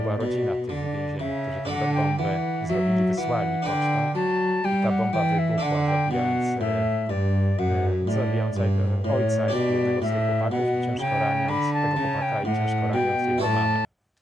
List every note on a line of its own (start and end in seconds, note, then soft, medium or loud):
0.00 0.15 A2 soft
0.00 0.19 A2 soft
0.00 1.63 D4 soft
0.00 1.64 F#4 soft
0.00 1.65 A4 soft
0.00 0.47 D5 medium
0.20 0.69 B2 soft
0.20 0.66 B2 soft
0.69 1.15 D3 soft
0.69 1.19 D3 soft
0.69 1.16 D5 medium
1.20 1.65 C#3 soft
1.20 1.69 C#3 soft
1.20 1.69 E5 medium
1.65 3.61 D4 soft
1.65 3.61 A4 soft
1.65 3.62 D5 soft
1.69 2.16 D3 medium
1.69 2.15 D3 soft
1.69 1.94 F#5 medium
1.94 2.18 G5 medium
2.19 2.64 E3 soft
2.19 2.71 E3 medium
2.19 2.68 F#5 medium
2.69 3.17 F#3 medium
2.69 3.14 F#3 soft
2.69 3.20 E5 medium
3.18 3.63 E3 soft
3.18 3.66 E3 medium
3.18 3.68 F#5 medium
3.62 5.56 D4 soft
3.62 5.57 B4 soft
3.62 5.58 D5 soft
3.67 4.15 D3 medium
3.67 4.12 D3 soft
3.67 4.15 G5 medium
4.15 4.60 F#3 soft
4.15 4.64 F#3 medium
4.15 4.66 A5 medium
4.64 5.09 G3 soft
4.64 5.12 G3 medium
4.64 4.89 G5 medium
4.89 5.15 F#5 medium
5.13 5.61 E3 medium
5.13 5.58 E3 soft
5.13 5.40 G5 medium
5.39 5.64 E5 medium
5.58 9.47 D4 soft
5.58 9.49 A4 soft
5.58 9.49 D5 soft
5.62 6.10 D3 medium
5.62 6.08 D3 soft
5.62 5.89 F#5 medium
5.88 6.11 G5 medium
6.11 6.57 B2 soft
6.11 6.60 B2 medium
6.11 6.60 F#5 medium
6.60 7.09 A2 medium
6.60 7.06 A2 soft
6.60 7.12 E5 medium
7.09 7.55 G2 soft
7.09 7.58 G2 medium
7.09 7.61 D5 medium
7.59 8.04 F#2 soft
7.59 8.07 F#2 medium
7.59 7.86 F#5 medium
8.07 8.52 A2 soft
8.07 8.55 A2 medium
8.07 8.55 D5 medium
8.56 9.04 G2 medium
8.56 9.01 G2 soft
9.04 9.50 A2 medium
9.04 9.53 A2 medium
9.04 9.56 C#5 medium
9.48 13.36 D4 soft
9.48 13.37 G4 soft
9.48 13.38 D5 soft
9.53 9.98 B2 medium
9.53 10.02 B2 medium
9.53 10.02 D5 medium
10.02 10.47 A2 medium
10.02 10.51 A2 medium
10.02 10.51 E5 medium
10.51 10.96 B2 soft
10.51 11.00 B2 medium
10.51 10.99 F#5 medium
11.00 11.45 C#3 medium
11.00 11.51 C#3 medium
11.00 11.51 G5 medium
11.49 11.93 D3 medium
11.49 11.97 D3 medium
11.49 11.73 B5 medium
11.74 12.23 A5 medium
11.96 12.42 C#3 medium
11.96 12.45 C#3 medium
12.22 12.45 G5 medium
12.45 12.90 A2 medium
12.45 12.96 A2 medium
12.45 12.93 F#5 medium
12.93 13.39 B2 medium
12.93 13.43 B2 medium
12.93 13.41 G5 medium
13.38 13.85 E4 soft
13.38 13.85 A4 soft
13.38 13.85 C#5 soft
13.38 13.85 A5 medium
13.43 13.85 A2 medium